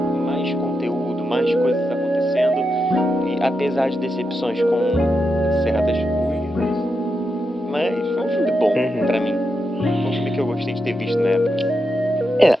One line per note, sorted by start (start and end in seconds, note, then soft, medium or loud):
0.00 2.88 F3 medium
0.00 2.88 B3 medium
0.00 2.89 C#4 medium
0.00 2.90 D#4 medium
0.00 2.91 G#4 medium
1.32 1.57 A#4 medium
1.55 1.74 B4 medium
1.72 2.38 C#5 loud
2.37 2.55 D#5 loud
2.53 3.17 F#5 loud
2.90 4.90 F#3 medium
2.90 4.91 B3 medium
2.90 4.92 C#4 medium
2.95 4.93 D#4 medium
2.95 4.94 A#4 medium
4.57 4.82 A#4 medium
4.80 4.98 B4 medium
4.93 6.53 D#2 medium
4.93 6.54 F#3 medium
4.93 6.55 A#3 medium
4.93 6.55 C#4 medium
4.93 5.79 C#5 loud
4.98 6.56 F4 medium
4.98 6.57 G#4 medium
5.78 6.41 D#5 loud
6.55 8.96 F#3 medium
6.55 8.97 A#3 medium
6.55 8.97 B3 medium
6.60 8.98 D#4 medium
6.60 8.99 G#4 medium
7.81 8.23 A#4 medium
8.22 8.47 C#5 loud
8.45 9.04 D#5 loud
9.01 9.79 F#3 medium
9.01 9.83 A#3 medium
9.01 9.82 C#4 medium
9.01 9.83 D4 medium
9.01 9.84 G#4 medium
9.01 9.66 C#5 medium
9.80 12.52 A#2 medium
9.80 12.52 F#3 medium
9.80 12.52 C#4 medium
9.85 12.52 D#4 medium
9.85 12.52 F4 medium
11.06 11.48 A#4 medium
11.46 11.71 C#5 loud
11.69 12.22 D#5 loud
12.21 12.28 A#4 medium
12.26 12.52 B4 medium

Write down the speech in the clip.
mais conteúdo, mais coisas acontecendo. E apesar de decepções com certas coisas, mas foi um filme bom Uhum. pra mim. Foi um filme que eu gostei de ter visto na época. É,